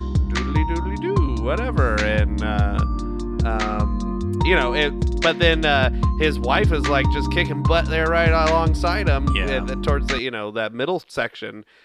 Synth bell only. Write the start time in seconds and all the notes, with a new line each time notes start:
0.36 D6
0.56 A#5
1.16 C6
2.78 D6
3.61 D#6
3.80 C6
4.41 A#5
6.03 C6
6.84 D6
7.04 A#5
7.65 C6
9.27 D6
10.10 D#6